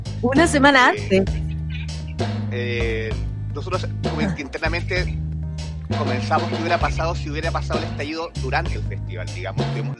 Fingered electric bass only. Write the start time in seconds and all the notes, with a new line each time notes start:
0.06 G#1
0.36 D#2
0.97 G#1
1.28 D#2
2.19 G#2
3.12 G#1
3.73 G#1
4.03 D#2
4.66 G#1
4.96 D#2
5.90 G#2
6.81 C#2
7.43 C#2
7.75 G#1
8.36 C#2
8.66 G#1
9.57 C#3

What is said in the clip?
Una semana Eh, antes. Eh, nosotros como que internamente comenzamos que hubiera pasado si hubiera pasado el estallido durante el festival, digamos, tuvimos